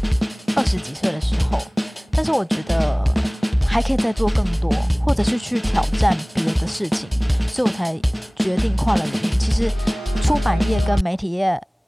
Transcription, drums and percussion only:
0.03 snare medium
0.12 kick loud
0.12 closed hi-hat medium
0.21 snare loud
0.30 closed hi-hat medium
0.39 closed hi-hat soft
0.48 snare loud
0.48 closed hi-hat medium
0.57 snare loud
0.57 closed hi-hat medium
0.67 kick loud
0.67 closed hi-hat medium
0.76 snare soft
0.85 closed hi-hat medium
0.95 closed hi-hat soft
1.03 snare loud
1.03 closed hi-hat loud
1.21 closed hi-hat medium
1.32 snare soft
1.40 kick loud
1.40 closed hi-hat medium
1.51 snare medium
1.59 closed hi-hat medium
1.77 snare loud
1.77 open hi-hat medium
1.87 closed hi-hat soft
1.96 closed hi-hat medium
2.13 kick loud
2.13 closed hi-hat medium
2.24 snare soft
2.33 closed hi-hat medium
2.51 snare loud
2.51 closed hi-hat medium
2.69 snare soft
2.69 closed hi-hat medium
2.79 snare medium
3.06 kick loud
3.06 closed hi-hat medium
3.16 snare loud
3.24 snare loud
3.24 closed hi-hat medium
3.34 closed hi-hat soft
3.43 snare loud
3.43 closed hi-hat medium
3.53 kick loud
3.61 kick loud
3.61 closed hi-hat medium
3.71 snare soft
3.80 closed hi-hat medium
3.89 closed hi-hat soft
3.98 snare loud
3.98 closed hi-hat medium
4.17 closed hi-hat medium
4.27 snare soft
4.35 kick loud
4.35 closed hi-hat medium
4.45 snare medium
4.53 closed hi-hat medium
4.71 snare loud
4.71 open hi-hat medium
4.82 closed hi-hat soft
4.90 kick loud
4.90 closed hi-hat medium
5.08 kick loud
5.08 closed hi-hat medium
5.18 snare soft
5.26 snare loud
5.26 closed hi-hat medium
5.46 closed hi-hat medium
5.55 snare soft
5.63 snare soft
5.63 closed hi-hat medium
5.73 snare medium
5.83 closed hi-hat medium
5.93 snare medium
6.01 kick loud
6.01 closed hi-hat medium
6.10 snare loud
6.19 closed hi-hat loud
6.29 closed hi-hat soft
6.37 snare loud
6.37 closed hi-hat medium
6.47 snare loud
6.47 closed hi-hat medium
6.55 kick loud
6.55 closed hi-hat medium
6.66 snare soft
6.74 closed hi-hat medium
6.84 closed hi-hat soft
6.92 snare loud
6.92 closed hi-hat loud
7.11 closed hi-hat medium
7.21 snare soft
7.30 kick loud
7.30 closed hi-hat medium
7.40 snare medium
7.48 closed hi-hat medium
7.58 closed hi-hat soft
7.66 snare loud
7.66 open hi-hat medium
7.76 closed hi-hat soft
7.85 closed hi-hat medium
8.04 kick loud
8.04 closed hi-hat medium
8.14 snare soft
8.22 closed hi-hat medium
8.40 snare loud
8.40 closed hi-hat medium
8.57 snare loud
8.57 closed hi-hat medium
8.78 closed hi-hat medium
8.87 snare soft
8.96 snare loud
8.96 closed hi-hat medium
9.05 snare loud
9.05 closed hi-hat medium
9.13 snare loud
9.13 closed hi-hat medium
9.23 snare loud
9.23 closed hi-hat medium
9.32 kick loud
9.32 closed hi-hat medium
9.41 snare soft
9.50 kick loud
9.50 closed hi-hat medium
9.60 snare soft
9.69 closed hi-hat medium
9.79 closed hi-hat soft
9.87 snare loud
9.87 closed hi-hat medium
10.06 closed hi-hat medium
10.15 snare soft
10.24 kick loud
10.24 closed hi-hat medium
10.34 snare medium
10.42 closed hi-hat medium
10.60 snare loud
10.60 open hi-hat medium
10.71 closed hi-hat soft
10.79 kick loud
10.79 closed hi-hat medium
10.97 kick loud
10.97 closed hi-hat loud

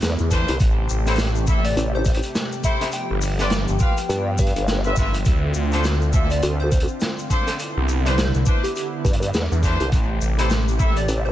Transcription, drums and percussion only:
0.02 snare loud
0.02 closed hi-hat medium
0.02 shaker medium
0.04 closed hi-hat soft
0.18 shaker soft
0.31 kick medium
0.31 snare soft
0.31 closed hi-hat medium
0.31 shaker loud
0.48 closed hi-hat medium
0.48 shaker soft
0.60 kick loud
0.60 closed hi-hat medium
0.60 shaker medium
0.89 shaker loud
1.06 snare medium
1.06 closed hi-hat medium
1.06 shaker soft
1.15 snare loud
1.15 closed hi-hat medium
1.15 shaker medium
1.19 closed hi-hat medium
1.25 closed hi-hat soft
1.35 shaker soft
1.47 kick loud
1.47 shaker loud
1.64 closed hi-hat medium
1.64 shaker soft
1.66 closed hi-hat medium
1.70 closed hi-hat soft
1.72 closed hi-hat soft
1.74 closed hi-hat soft
1.77 closed hi-hat medium
1.77 shaker medium
2.05 kick loud
2.05 closed hi-hat medium
2.05 shaker loud
2.14 closed hi-hat medium
2.23 closed hi-hat medium
2.23 shaker soft
2.35 snare loud
2.35 closed hi-hat medium
2.35 shaker medium
2.52 shaker soft
2.63 kick medium
2.63 closed hi-hat medium
2.63 shaker loud
2.81 snare medium
2.81 closed hi-hat medium
2.81 shaker soft
2.92 closed hi-hat medium
2.92 shaker medium
3.21 closed hi-hat soft
3.21 shaker medium
3.27 closed hi-hat soft
3.31 closed hi-hat soft
3.36 snare medium
3.36 closed hi-hat soft
3.39 closed hi-hat medium
3.39 closed hi-hat soft
3.39 shaker soft
3.43 closed hi-hat soft
3.46 closed hi-hat soft
3.49 snare loud
3.49 closed hi-hat soft
3.49 closed hi-hat medium
3.49 shaker medium
3.68 shaker soft
3.79 kick loud
3.79 shaker medium
3.97 closed hi-hat medium
3.97 shaker soft
4.09 closed hi-hat medium
4.09 shaker soft
4.38 kick loud
4.38 closed hi-hat medium
4.38 shaker loud
4.46 closed hi-hat medium
4.56 closed hi-hat medium
4.56 shaker soft
4.68 snare loud
4.68 closed hi-hat medium
4.68 shaker medium
4.84 shaker soft
4.96 kick medium
4.96 snare soft
4.96 shaker loud
5.14 closed hi-hat medium
5.14 shaker soft
5.25 kick loud
5.25 closed hi-hat medium
5.25 shaker medium
5.54 shaker medium
5.72 snare soft
5.72 closed hi-hat medium
5.72 shaker soft
5.84 snare loud
5.84 closed hi-hat medium
5.84 shaker medium
6.02 shaker soft
6.13 kick loud
6.13 shaker loud
6.30 closed hi-hat medium
6.30 shaker soft
6.42 closed hi-hat medium
6.42 shaker medium
6.72 kick loud
6.72 closed hi-hat medium
6.72 shaker medium
6.80 closed hi-hat medium
6.88 shaker soft
7.00 snare loud
7.00 closed hi-hat medium
7.00 shaker medium
7.19 shaker soft
7.30 kick medium
7.30 closed hi-hat soft
7.30 shaker medium
7.47 snare medium
7.47 closed hi-hat medium
7.47 shaker soft
7.59 closed hi-hat medium
7.59 shaker soft
7.89 shaker loud
8.05 snare medium
8.05 closed hi-hat medium
8.05 shaker soft
8.18 snare loud
8.18 closed hi-hat medium
8.18 shaker medium
8.34 shaker soft
8.46 kick loud
8.46 shaker medium
8.64 closed hi-hat medium
8.64 shaker soft
8.76 closed hi-hat medium
8.76 shaker medium
9.05 kick loud
9.05 closed hi-hat medium
9.05 shaker loud
9.13 closed hi-hat medium
9.22 closed hi-hat medium
9.22 shaker soft
9.34 snare loud
9.34 closed hi-hat medium
9.34 shaker medium
9.52 shaker soft
9.63 kick medium
9.63 snare soft
9.63 closed hi-hat soft
9.63 shaker medium
9.80 closed hi-hat medium
9.80 shaker soft
9.92 kick loud
9.92 closed hi-hat medium
9.92 shaker medium
10.21 shaker medium
10.38 snare medium
10.38 closed hi-hat medium
10.38 shaker soft
10.50 snare loud
10.50 closed hi-hat medium
10.50 shaker medium
10.68 shaker soft
10.79 kick loud
10.79 shaker medium
10.96 closed hi-hat medium
10.96 shaker soft
11.08 closed hi-hat medium
11.08 shaker medium

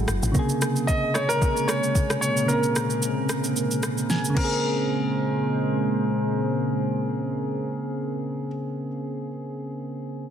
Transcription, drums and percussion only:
0.08 cross-stick loud
0.08 shaker loud
0.23 shaker medium
0.35 kick loud
0.35 shaker medium
0.49 shaker soft
0.62 cross-stick medium
0.62 shaker medium
0.76 shaker soft
0.88 kick medium
0.88 shaker medium
1.15 cross-stick loud
1.15 shaker loud
1.30 shaker medium
1.42 kick loud
1.42 shaker medium
1.57 shaker soft
1.69 cross-stick loud
1.69 shaker medium
1.83 shaker soft
1.95 kick medium
1.95 shaker medium
2.10 cross-stick medium
2.10 shaker medium
2.23 shaker loud
2.37 shaker medium
2.49 shaker medium
2.63 shaker soft
2.76 cross-stick medium
2.76 shaker medium
2.90 shaker soft
3.03 shaker medium
3.29 cross-stick loud
3.29 shaker loud
3.44 shaker medium
3.56 shaker medium
3.71 shaker medium
3.83 cross-stick loud
3.83 shaker medium
3.98 shaker soft
4.10 snare medium
4.10 shaker medium
4.25 shaker medium
4.37 kick loud
4.37 crash medium

